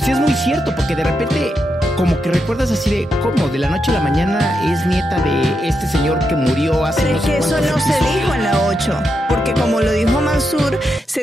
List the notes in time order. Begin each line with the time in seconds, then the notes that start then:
Already playing: C2 C3 E3 G3 C4 E4 G4 C5 G5 G6
0.01 kick, snare, closed hi-hat
0.13 F5 F6
0.27 E2, snare, closed hi-hat, tambourine
0.40 snare, closed hi-hat
0.52 D2 E5 E6, closed hi-hat
0.66 snare, closed hi-hat
0.77 C2 G5 G6, kick, closed hi-hat, tambourine
1.03 D2 E4 G4 C5 E5 E6, kick, closed hi-hat
1.28 E2 D5 D6, snare, closed hi-hat, tambourine
1.55 D#1, kick, closed hi-hat
1.69 E1
1.80 F1 F3 G#3 F4 G#4 C5 C6, kick, closed hi-hat, tambourine
2.08 kick, snare, closed hi-hat
2.33 G#1, snare, closed hi-hat, tambourine
2.47 closed hi-hat
2.59 G1, kick, closed hi-hat
2.73 snare, closed hi-hat
2.86 F1, kick, closed hi-hat, tambourine
3.11 G1 F4 G#4 C5, kick, closed hi-hat
3.37 G#1, snare, closed hi-hat, tambourine
3.63 E1 G#5 G#6, kick, closed hi-hat
3.77 D#1
3.88 E2 E3 G3 B3 E4 G4 B4 G5 G6, kick, closed hi-hat, tambourine
4.14 kick, closed hi-hat
4.27 F5 F6
4.40 G2 A5 A6, snare, closed hi-hat, tambourine
4.54 snare, closed hi-hat
4.66 F2 G5 G6, closed hi-hat
4.79 snare, closed hi-hat
4.92 E2, kick, closed hi-hat, tambourine
5.17 F2 E4 G4 A#4, kick, closed hi-hat
5.23 B4
5.43 G2, snare, closed hi-hat, tambourine
5.69 C2, kick, open hi-hat
5.83 C#2
5.94 D2 D3 F3 A3 D4 F4 A4 F5 F6, kick, closed hi-hat, tambourine
6.21 E5 E6, kick, snare, closed hi-hat
6.46 F2, snare, closed hi-hat, tambourine
6.60 closed hi-hat
6.72 D2, kick, closed hi-hat
6.85 closed hi-hat
6.91 C5 C6
6.96 G1 G2 G3 B3 D4 G4 B4 B5, kick, closed hi-hat, tambourine
7.23 A1 D4 G4 D5, kick, closed hi-hat
7.49 B1, tambourine
7.63 snare
7.75 G1 A5 A6, snare
7.88 snare
8.00 C2 C3 E3 G3 C4 E4 G4 C5 G5 G6, kick, crash, tambourine
8.27 kick, ride
8.40 F5 F6
8.52 E2, snare, ride, tambourine
8.66 snare
8.79 D2 E5 E6, ride
8.91 ride
9.05 G5 G6, kick, ride, tambourine
9.29 C2 E4 G4 B4 E5 E6, kick, ride
9.36 C5
9.43 D2
9.55 E2 D5 D6, snare, ride, tambourine
9.81 D#1, kick, open hi-hat, ride
9.94 E1
10.07 F1 F3 G#3 F4 G#4 C5 C6, kick, hi-hat pedal, ride, tambourine
10.33 kick, ride
10.58 G#1, snare, ride, tambourine
10.72 ride
10.84 G1, kick, ride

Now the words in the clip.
sí es muy cierto, porque de repente, como que recuerdas así de cómo de la noche a la mañana es nieta de este señor que murió hace Pero no es sé que eso cuántos no se dijo en la 8. Porque como lo dijo Mansur, se